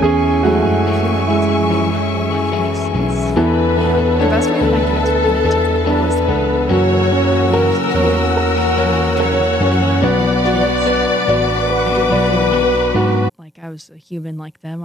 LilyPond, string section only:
\new Staff \with { instrumentName = "String section" } { \time 4/4 \key e \mixolydian \tempo 4 = 72 << { <gis'' cis'''>1 | <a' a''>1 | <ais' e'''>1 | <b' d'''>1 | } \\ { e''1 | e''1 | fis''1~ | fis''1 | } >> }